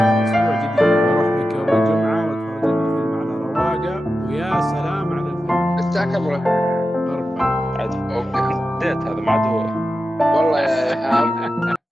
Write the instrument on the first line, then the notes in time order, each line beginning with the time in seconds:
grand piano
Already playing: A2 D5 G5
0.33 F5
0.78 F3 A3 D4 F4 A4 D5
1.68 E4 A4 C#5
1.72 A2
2.62 E3 A3 C#4
3.55 D2 A5 E6
4.05 A2
4.51 D3 F5 A5 D6
5.02 F3
5.49 F2 F5 A5 C6
5.99 C3
6.45 A3 C5 F5 A5
6.94 C4
7.39 C2 G5 C6 E6
7.89 G2
8.34 C3 G5 D6
8.81 E3
9.27 A2 E5 A5 C6
9.74 E3
10.19 D4 D5 E5 A5
10.66 E4
11.10 A#2 A#5 E6
11.57 F3
11.62 F6
11.71 E6